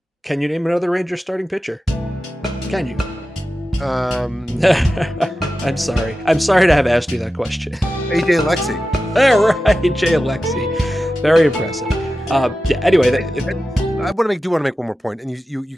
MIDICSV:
0, 0, Header, 1, 5, 480
1, 0, Start_track
1, 0, Key_signature, 0, "major"
1, 0, Tempo, 743494
1, 1212, Time_signature, 4, 2, 24, 8
1, 9117, End_track
2, 0, Start_track
2, 0, Title_t, "Clean electric guitar"
2, 0, Program_c, 0, 27
2, 5057, Note_on_c, 0, 67, 89
2, 5508, Note_off_c, 0, 67, 0
2, 5536, Note_on_c, 0, 69, 87
2, 6012, Note_off_c, 0, 69, 0
2, 6015, Note_on_c, 0, 72, 100
2, 6736, Note_off_c, 0, 72, 0
2, 6739, Note_on_c, 0, 71, 92
2, 7428, Note_off_c, 0, 71, 0
2, 7455, Note_on_c, 0, 69, 83
2, 7633, Note_off_c, 0, 69, 0
2, 7654, Note_on_c, 0, 69, 61
2, 7694, Note_off_c, 0, 69, 0
2, 7695, Note_on_c, 0, 67, 82
2, 7935, Note_off_c, 0, 67, 0
2, 7937, Note_on_c, 0, 64, 74
2, 8627, Note_off_c, 0, 64, 0
2, 8906, Note_on_c, 0, 67, 94
2, 9117, Note_off_c, 0, 67, 0
2, 9117, End_track
3, 0, Start_track
3, 0, Title_t, "Nylon-string guitar"
3, 0, Program_c, 1, 24
3, 1208, Note_on_c, 1, 48, 59
3, 1214, Note_on_c, 1, 52, 60
3, 1221, Note_on_c, 1, 57, 67
3, 1226, Note_on_c, 1, 62, 73
3, 1674, Note_off_c, 1, 48, 0
3, 1682, Note_on_c, 1, 48, 58
3, 1690, Note_off_c, 1, 52, 0
3, 1693, Note_on_c, 1, 52, 49
3, 1698, Note_off_c, 1, 57, 0
3, 1700, Note_on_c, 1, 57, 59
3, 1701, Note_off_c, 1, 62, 0
3, 1707, Note_on_c, 1, 62, 66
3, 1906, Note_off_c, 1, 62, 0
3, 1914, Note_on_c, 1, 62, 46
3, 1927, Note_off_c, 1, 48, 0
3, 1932, Note_off_c, 1, 52, 0
3, 1936, Note_off_c, 1, 57, 0
3, 1945, Note_on_c, 1, 57, 39
3, 1968, Note_on_c, 1, 52, 41
3, 3124, Note_on_c, 1, 43, 66
3, 3128, Note_off_c, 1, 52, 0
3, 3131, Note_on_c, 1, 53, 67
3, 3133, Note_off_c, 1, 57, 0
3, 3135, Note_on_c, 1, 59, 72
3, 3139, Note_off_c, 1, 62, 0
3, 3141, Note_on_c, 1, 64, 80
3, 3595, Note_off_c, 1, 43, 0
3, 3603, Note_on_c, 1, 43, 64
3, 3606, Note_off_c, 1, 53, 0
3, 3613, Note_off_c, 1, 59, 0
3, 3614, Note_on_c, 1, 53, 66
3, 3620, Note_on_c, 1, 59, 65
3, 3626, Note_off_c, 1, 64, 0
3, 3629, Note_on_c, 1, 64, 65
3, 3824, Note_off_c, 1, 64, 0
3, 3832, Note_on_c, 1, 64, 51
3, 3847, Note_off_c, 1, 43, 0
3, 3852, Note_off_c, 1, 53, 0
3, 3856, Note_off_c, 1, 59, 0
3, 3864, Note_on_c, 1, 59, 48
3, 5046, Note_on_c, 1, 48, 62
3, 5052, Note_on_c, 1, 52, 70
3, 5055, Note_off_c, 1, 59, 0
3, 5058, Note_on_c, 1, 57, 63
3, 5061, Note_off_c, 1, 64, 0
3, 5064, Note_on_c, 1, 62, 67
3, 5157, Note_off_c, 1, 62, 0
3, 5165, Note_on_c, 1, 62, 44
3, 5168, Note_off_c, 1, 48, 0
3, 5171, Note_off_c, 1, 52, 0
3, 5171, Note_off_c, 1, 57, 0
3, 5179, Note_on_c, 1, 57, 40
3, 5191, Note_on_c, 1, 52, 34
3, 5396, Note_off_c, 1, 62, 0
3, 5404, Note_on_c, 1, 62, 44
3, 5411, Note_off_c, 1, 57, 0
3, 5419, Note_on_c, 1, 57, 45
3, 5421, Note_off_c, 1, 52, 0
3, 5430, Note_on_c, 1, 52, 34
3, 5524, Note_off_c, 1, 52, 0
3, 5526, Note_on_c, 1, 48, 70
3, 5527, Note_off_c, 1, 62, 0
3, 5531, Note_off_c, 1, 57, 0
3, 5531, Note_on_c, 1, 52, 74
3, 5539, Note_on_c, 1, 57, 70
3, 5544, Note_on_c, 1, 62, 74
3, 5635, Note_off_c, 1, 62, 0
3, 5643, Note_on_c, 1, 62, 49
3, 5647, Note_off_c, 1, 57, 0
3, 5648, Note_off_c, 1, 48, 0
3, 5651, Note_off_c, 1, 52, 0
3, 5655, Note_on_c, 1, 57, 46
3, 5667, Note_on_c, 1, 52, 44
3, 5761, Note_on_c, 1, 48, 49
3, 5762, Note_off_c, 1, 52, 0
3, 5766, Note_off_c, 1, 62, 0
3, 5770, Note_on_c, 1, 52, 55
3, 5772, Note_off_c, 1, 57, 0
3, 5779, Note_on_c, 1, 57, 60
3, 5786, Note_on_c, 1, 62, 53
3, 5991, Note_off_c, 1, 48, 0
3, 5999, Note_on_c, 1, 48, 50
3, 6002, Note_off_c, 1, 52, 0
3, 6009, Note_off_c, 1, 57, 0
3, 6010, Note_on_c, 1, 52, 49
3, 6017, Note_on_c, 1, 57, 49
3, 6018, Note_off_c, 1, 62, 0
3, 6025, Note_on_c, 1, 62, 51
3, 6233, Note_off_c, 1, 48, 0
3, 6241, Note_on_c, 1, 48, 53
3, 6243, Note_off_c, 1, 52, 0
3, 6251, Note_on_c, 1, 52, 53
3, 6253, Note_off_c, 1, 57, 0
3, 6257, Note_off_c, 1, 62, 0
3, 6260, Note_on_c, 1, 57, 54
3, 6266, Note_on_c, 1, 62, 57
3, 6477, Note_off_c, 1, 48, 0
3, 6483, Note_off_c, 1, 52, 0
3, 6485, Note_on_c, 1, 48, 77
3, 6490, Note_off_c, 1, 57, 0
3, 6491, Note_on_c, 1, 52, 69
3, 6495, Note_off_c, 1, 62, 0
3, 6498, Note_on_c, 1, 57, 78
3, 6503, Note_on_c, 1, 62, 87
3, 6717, Note_off_c, 1, 48, 0
3, 6725, Note_on_c, 1, 48, 59
3, 6727, Note_off_c, 1, 52, 0
3, 6733, Note_off_c, 1, 57, 0
3, 6734, Note_on_c, 1, 52, 53
3, 6736, Note_off_c, 1, 62, 0
3, 6743, Note_on_c, 1, 57, 59
3, 6750, Note_on_c, 1, 62, 53
3, 6836, Note_off_c, 1, 62, 0
3, 6843, Note_on_c, 1, 62, 50
3, 6847, Note_off_c, 1, 48, 0
3, 6851, Note_off_c, 1, 57, 0
3, 6852, Note_off_c, 1, 52, 0
3, 6859, Note_on_c, 1, 57, 44
3, 6871, Note_on_c, 1, 52, 43
3, 6966, Note_off_c, 1, 62, 0
3, 6968, Note_on_c, 1, 43, 68
3, 6973, Note_off_c, 1, 52, 0
3, 6974, Note_off_c, 1, 57, 0
3, 6975, Note_on_c, 1, 53, 63
3, 6981, Note_on_c, 1, 59, 71
3, 6985, Note_on_c, 1, 64, 69
3, 7077, Note_off_c, 1, 64, 0
3, 7084, Note_on_c, 1, 64, 38
3, 7089, Note_off_c, 1, 43, 0
3, 7090, Note_off_c, 1, 59, 0
3, 7092, Note_off_c, 1, 53, 0
3, 7098, Note_on_c, 1, 59, 41
3, 7110, Note_on_c, 1, 53, 36
3, 7314, Note_off_c, 1, 64, 0
3, 7321, Note_on_c, 1, 64, 47
3, 7329, Note_off_c, 1, 59, 0
3, 7336, Note_on_c, 1, 59, 43
3, 7339, Note_off_c, 1, 53, 0
3, 7348, Note_on_c, 1, 53, 34
3, 7442, Note_off_c, 1, 53, 0
3, 7443, Note_on_c, 1, 43, 69
3, 7445, Note_off_c, 1, 64, 0
3, 7448, Note_off_c, 1, 59, 0
3, 7450, Note_on_c, 1, 53, 73
3, 7456, Note_on_c, 1, 59, 83
3, 7462, Note_on_c, 1, 64, 80
3, 7551, Note_off_c, 1, 64, 0
3, 7559, Note_on_c, 1, 64, 48
3, 7563, Note_off_c, 1, 59, 0
3, 7566, Note_off_c, 1, 43, 0
3, 7569, Note_off_c, 1, 53, 0
3, 7571, Note_on_c, 1, 59, 42
3, 7584, Note_on_c, 1, 53, 39
3, 7678, Note_on_c, 1, 43, 51
3, 7682, Note_off_c, 1, 53, 0
3, 7684, Note_off_c, 1, 64, 0
3, 7688, Note_off_c, 1, 59, 0
3, 7689, Note_on_c, 1, 53, 54
3, 7696, Note_on_c, 1, 59, 56
3, 7706, Note_on_c, 1, 64, 59
3, 8153, Note_off_c, 1, 43, 0
3, 8161, Note_on_c, 1, 43, 55
3, 8162, Note_off_c, 1, 53, 0
3, 8170, Note_on_c, 1, 53, 57
3, 8172, Note_off_c, 1, 59, 0
3, 8179, Note_on_c, 1, 59, 60
3, 8183, Note_off_c, 1, 64, 0
3, 8186, Note_on_c, 1, 64, 61
3, 8392, Note_off_c, 1, 43, 0
3, 8399, Note_on_c, 1, 43, 74
3, 8400, Note_off_c, 1, 53, 0
3, 8406, Note_off_c, 1, 59, 0
3, 8408, Note_on_c, 1, 53, 83
3, 8410, Note_off_c, 1, 64, 0
3, 8413, Note_on_c, 1, 59, 80
3, 8418, Note_on_c, 1, 64, 80
3, 8632, Note_off_c, 1, 43, 0
3, 8640, Note_on_c, 1, 43, 60
3, 8641, Note_off_c, 1, 53, 0
3, 8649, Note_off_c, 1, 59, 0
3, 8649, Note_on_c, 1, 53, 59
3, 8653, Note_off_c, 1, 64, 0
3, 8657, Note_on_c, 1, 59, 71
3, 8666, Note_on_c, 1, 64, 71
3, 8753, Note_off_c, 1, 64, 0
3, 8761, Note_on_c, 1, 64, 45
3, 8764, Note_off_c, 1, 43, 0
3, 8769, Note_off_c, 1, 53, 0
3, 8769, Note_off_c, 1, 59, 0
3, 8776, Note_on_c, 1, 59, 47
3, 8788, Note_on_c, 1, 53, 35
3, 8885, Note_off_c, 1, 64, 0
3, 8885, Note_on_c, 1, 48, 67
3, 8889, Note_off_c, 1, 53, 0
3, 8891, Note_on_c, 1, 52, 57
3, 8892, Note_off_c, 1, 59, 0
3, 8897, Note_on_c, 1, 57, 66
3, 8903, Note_on_c, 1, 62, 70
3, 9117, Note_off_c, 1, 48, 0
3, 9117, Note_off_c, 1, 52, 0
3, 9117, Note_off_c, 1, 57, 0
3, 9117, Note_off_c, 1, 62, 0
3, 9117, End_track
4, 0, Start_track
4, 0, Title_t, "Picked electric bass"
4, 0, Program_c, 2, 34
4, 1212, Note_on_c, 2, 36, 78
4, 1404, Note_off_c, 2, 36, 0
4, 1571, Note_on_c, 2, 36, 71
4, 2146, Note_off_c, 2, 36, 0
4, 2171, Note_on_c, 2, 31, 86
4, 2363, Note_off_c, 2, 31, 0
4, 2407, Note_on_c, 2, 35, 80
4, 2601, Note_off_c, 2, 35, 0
4, 2651, Note_on_c, 2, 36, 74
4, 2843, Note_off_c, 2, 36, 0
4, 2894, Note_on_c, 2, 33, 76
4, 3085, Note_off_c, 2, 33, 0
4, 3132, Note_on_c, 2, 31, 90
4, 3324, Note_off_c, 2, 31, 0
4, 3491, Note_on_c, 2, 31, 77
4, 4065, Note_off_c, 2, 31, 0
4, 4090, Note_on_c, 2, 38, 67
4, 4283, Note_off_c, 2, 38, 0
4, 4324, Note_on_c, 2, 40, 79
4, 4519, Note_off_c, 2, 40, 0
4, 4571, Note_on_c, 2, 41, 79
4, 4763, Note_off_c, 2, 41, 0
4, 4812, Note_on_c, 2, 38, 69
4, 5004, Note_off_c, 2, 38, 0
4, 5048, Note_on_c, 2, 36, 90
4, 5337, Note_off_c, 2, 36, 0
4, 5414, Note_on_c, 2, 35, 70
4, 5700, Note_off_c, 2, 35, 0
4, 5767, Note_on_c, 2, 33, 84
4, 6152, Note_off_c, 2, 33, 0
4, 6246, Note_on_c, 2, 36, 92
4, 6439, Note_off_c, 2, 36, 0
4, 6485, Note_on_c, 2, 36, 72
4, 6679, Note_off_c, 2, 36, 0
4, 6725, Note_on_c, 2, 29, 78
4, 6919, Note_off_c, 2, 29, 0
4, 6969, Note_on_c, 2, 31, 103
4, 7321, Note_off_c, 2, 31, 0
4, 7321, Note_on_c, 2, 29, 84
4, 7612, Note_off_c, 2, 29, 0
4, 7684, Note_on_c, 2, 28, 79
4, 8069, Note_off_c, 2, 28, 0
4, 8165, Note_on_c, 2, 31, 91
4, 8359, Note_off_c, 2, 31, 0
4, 8406, Note_on_c, 2, 31, 86
4, 8599, Note_off_c, 2, 31, 0
4, 8648, Note_on_c, 2, 35, 79
4, 8840, Note_off_c, 2, 35, 0
4, 8886, Note_on_c, 2, 36, 109
4, 9117, Note_off_c, 2, 36, 0
4, 9117, End_track
5, 0, Start_track
5, 0, Title_t, "Drums"
5, 1211, Note_on_c, 9, 42, 61
5, 1212, Note_on_c, 9, 36, 102
5, 1275, Note_off_c, 9, 42, 0
5, 1276, Note_off_c, 9, 36, 0
5, 1446, Note_on_c, 9, 42, 51
5, 1510, Note_off_c, 9, 42, 0
5, 1578, Note_on_c, 9, 37, 71
5, 1643, Note_off_c, 9, 37, 0
5, 1690, Note_on_c, 9, 42, 66
5, 1754, Note_off_c, 9, 42, 0
5, 1929, Note_on_c, 9, 36, 91
5, 1931, Note_on_c, 9, 42, 47
5, 1937, Note_on_c, 9, 37, 83
5, 1994, Note_off_c, 9, 36, 0
5, 1996, Note_off_c, 9, 42, 0
5, 2002, Note_off_c, 9, 37, 0
5, 2168, Note_on_c, 9, 42, 63
5, 2232, Note_off_c, 9, 42, 0
5, 2408, Note_on_c, 9, 36, 75
5, 2414, Note_on_c, 9, 42, 51
5, 2473, Note_off_c, 9, 36, 0
5, 2479, Note_off_c, 9, 42, 0
5, 2652, Note_on_c, 9, 42, 81
5, 2717, Note_off_c, 9, 42, 0
5, 2891, Note_on_c, 9, 42, 41
5, 2955, Note_off_c, 9, 42, 0
5, 3130, Note_on_c, 9, 42, 62
5, 3131, Note_on_c, 9, 36, 107
5, 3195, Note_off_c, 9, 36, 0
5, 3195, Note_off_c, 9, 42, 0
5, 3365, Note_on_c, 9, 42, 48
5, 3429, Note_off_c, 9, 42, 0
5, 3498, Note_on_c, 9, 37, 78
5, 3562, Note_off_c, 9, 37, 0
5, 3610, Note_on_c, 9, 42, 70
5, 3675, Note_off_c, 9, 42, 0
5, 3848, Note_on_c, 9, 36, 90
5, 3850, Note_on_c, 9, 42, 48
5, 3857, Note_on_c, 9, 37, 79
5, 3913, Note_off_c, 9, 36, 0
5, 3915, Note_off_c, 9, 42, 0
5, 3922, Note_off_c, 9, 37, 0
5, 4085, Note_on_c, 9, 42, 54
5, 4150, Note_off_c, 9, 42, 0
5, 4326, Note_on_c, 9, 36, 76
5, 4332, Note_on_c, 9, 42, 42
5, 4391, Note_off_c, 9, 36, 0
5, 4397, Note_off_c, 9, 42, 0
5, 4573, Note_on_c, 9, 42, 75
5, 4638, Note_off_c, 9, 42, 0
5, 4810, Note_on_c, 9, 42, 45
5, 4874, Note_off_c, 9, 42, 0
5, 5049, Note_on_c, 9, 36, 117
5, 5049, Note_on_c, 9, 49, 81
5, 5114, Note_off_c, 9, 36, 0
5, 5114, Note_off_c, 9, 49, 0
5, 5282, Note_on_c, 9, 42, 54
5, 5347, Note_off_c, 9, 42, 0
5, 5416, Note_on_c, 9, 37, 83
5, 5480, Note_off_c, 9, 37, 0
5, 5528, Note_on_c, 9, 42, 75
5, 5593, Note_off_c, 9, 42, 0
5, 5768, Note_on_c, 9, 36, 92
5, 5769, Note_on_c, 9, 42, 51
5, 5776, Note_on_c, 9, 37, 83
5, 5832, Note_off_c, 9, 36, 0
5, 5834, Note_off_c, 9, 42, 0
5, 5840, Note_off_c, 9, 37, 0
5, 6007, Note_on_c, 9, 42, 63
5, 6072, Note_off_c, 9, 42, 0
5, 6247, Note_on_c, 9, 36, 84
5, 6255, Note_on_c, 9, 42, 49
5, 6312, Note_off_c, 9, 36, 0
5, 6320, Note_off_c, 9, 42, 0
5, 6494, Note_on_c, 9, 42, 82
5, 6559, Note_off_c, 9, 42, 0
5, 6731, Note_on_c, 9, 42, 42
5, 6796, Note_off_c, 9, 42, 0
5, 6968, Note_on_c, 9, 42, 65
5, 6970, Note_on_c, 9, 36, 108
5, 7033, Note_off_c, 9, 42, 0
5, 7034, Note_off_c, 9, 36, 0
5, 7203, Note_on_c, 9, 42, 47
5, 7267, Note_off_c, 9, 42, 0
5, 7335, Note_on_c, 9, 37, 81
5, 7399, Note_off_c, 9, 37, 0
5, 7446, Note_on_c, 9, 42, 76
5, 7511, Note_off_c, 9, 42, 0
5, 7686, Note_on_c, 9, 36, 93
5, 7687, Note_on_c, 9, 42, 49
5, 7693, Note_on_c, 9, 37, 91
5, 7750, Note_off_c, 9, 36, 0
5, 7751, Note_off_c, 9, 42, 0
5, 7758, Note_off_c, 9, 37, 0
5, 7922, Note_on_c, 9, 42, 57
5, 7987, Note_off_c, 9, 42, 0
5, 8164, Note_on_c, 9, 36, 87
5, 8170, Note_on_c, 9, 42, 51
5, 8229, Note_off_c, 9, 36, 0
5, 8235, Note_off_c, 9, 42, 0
5, 8411, Note_on_c, 9, 42, 88
5, 8476, Note_off_c, 9, 42, 0
5, 8647, Note_on_c, 9, 42, 51
5, 8712, Note_off_c, 9, 42, 0
5, 8886, Note_on_c, 9, 42, 68
5, 8887, Note_on_c, 9, 36, 107
5, 8951, Note_off_c, 9, 36, 0
5, 8951, Note_off_c, 9, 42, 0
5, 9117, End_track
0, 0, End_of_file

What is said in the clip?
can you name another Ranger starting pitcher? Can you? Um, I'm sorry. I'm sorry to have asked you that question. AJ Alexy. All right, Jay Alexy, very impressive. Uh, yeah. Anyway, that, it, I want to make do want to make one more point, and you you you